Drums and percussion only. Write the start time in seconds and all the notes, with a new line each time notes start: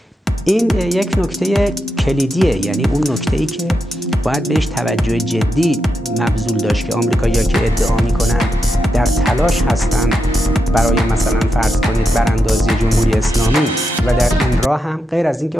0.27 kick, closed hi-hat
0.38 closed hi-hat
0.49 closed hi-hat
0.59 closed hi-hat
0.70 kick, closed hi-hat
0.81 closed hi-hat
0.91 closed hi-hat
1.02 closed hi-hat
1.13 kick, closed hi-hat
1.24 closed hi-hat
1.34 closed hi-hat
1.45 closed hi-hat
1.56 kick, closed hi-hat
1.66 closed hi-hat
1.77 closed hi-hat
1.88 closed hi-hat
1.99 kick, closed hi-hat
2.09 closed hi-hat
2.20 closed hi-hat
2.31 closed hi-hat
2.41 kick, closed hi-hat
2.52 closed hi-hat
2.63 closed hi-hat
2.74 closed hi-hat
2.84 kick, closed hi-hat
2.95 closed hi-hat
3.06 closed hi-hat
3.16 closed hi-hat
3.27 kick, closed hi-hat
3.38 closed hi-hat
3.49 closed hi-hat
3.59 closed hi-hat
3.70 kick, closed hi-hat
3.81 closed hi-hat
3.91 closed hi-hat
4.02 closed hi-hat
4.13 kick, closed hi-hat
4.24 closed hi-hat
4.34 closed hi-hat
4.45 closed hi-hat
4.56 kick, closed hi-hat
4.66 closed hi-hat
4.77 closed hi-hat
4.88 closed hi-hat
4.99 kick, closed hi-hat
5.09 closed hi-hat
5.20 closed hi-hat
5.31 closed hi-hat
5.41 kick, closed hi-hat
5.52 closed hi-hat
5.63 closed hi-hat
5.74 closed hi-hat
5.84 kick, closed hi-hat
5.95 closed hi-hat
6.06 closed hi-hat
6.16 closed hi-hat
6.27 kick, closed hi-hat
6.38 closed hi-hat
6.49 closed hi-hat
6.59 closed hi-hat
6.70 kick, closed hi-hat
6.81 closed hi-hat
6.91 closed hi-hat
7.02 closed hi-hat
7.13 kick, closed hi-hat
7.24 closed hi-hat
7.34 open hi-hat
7.45 closed hi-hat
7.56 kick, clap, closed hi-hat
7.66 closed hi-hat
7.77 open hi-hat
7.88 closed hi-hat
7.99 kick, closed hi-hat
8.09 closed hi-hat
8.20 open hi-hat
8.31 closed hi-hat
8.41 kick, clap, closed hi-hat
8.52 closed hi-hat
8.63 open hi-hat
8.74 closed hi-hat
8.84 kick, closed hi-hat
8.95 closed hi-hat
9.06 open hi-hat
9.16 closed hi-hat
9.27 kick, clap, closed hi-hat
9.38 closed hi-hat
9.49 open hi-hat
9.59 closed hi-hat
9.70 kick, closed hi-hat
9.81 clap, closed hi-hat
9.91 open hi-hat
10.02 closed hi-hat
10.13 kick, clap, closed hi-hat
10.24 closed hi-hat
10.34 open hi-hat
10.45 closed hi-hat
10.56 kick, closed hi-hat
10.66 closed hi-hat
10.77 open hi-hat
10.88 closed hi-hat
10.99 kick, clap, closed hi-hat
11.09 closed hi-hat
11.20 open hi-hat
11.31 closed hi-hat
11.41 kick, closed hi-hat
11.52 closed hi-hat
11.63 open hi-hat
11.74 closed hi-hat
11.84 kick, clap, closed hi-hat
11.95 closed hi-hat
12.06 open hi-hat
12.16 closed hi-hat
12.27 kick, closed hi-hat
12.38 closed hi-hat
12.49 open hi-hat
12.59 closed hi-hat
12.70 kick, clap, closed hi-hat
12.81 closed hi-hat
12.91 open hi-hat
13.02 closed hi-hat
13.13 kick, closed hi-hat
13.24 clap, closed hi-hat
13.34 open hi-hat
13.45 closed hi-hat
13.56 clap, closed hi-hat
13.66 closed hi-hat
13.77 open hi-hat
13.88 closed hi-hat
13.99 kick, closed hi-hat
14.09 closed hi-hat
14.20 open hi-hat
14.31 closed hi-hat
14.41 kick, clap, closed hi-hat
14.52 closed hi-hat